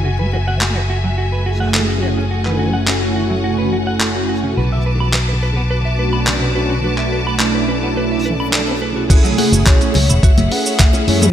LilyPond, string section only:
\new Staff \with { instrumentName = "String section" } { \time 4/4 \key fis \minor \tempo 4 = 106 << { <a fis' gis''>1~ | <a fis' gis''>1 | <fis' b' a''>1~ | <fis' b' a''>1 |
<a gis' fis''>1 | } \\ { e''2.~ e''8 fis''8~ | fis''1 | d'''1~ | d'''1 |
e''1 | } >> }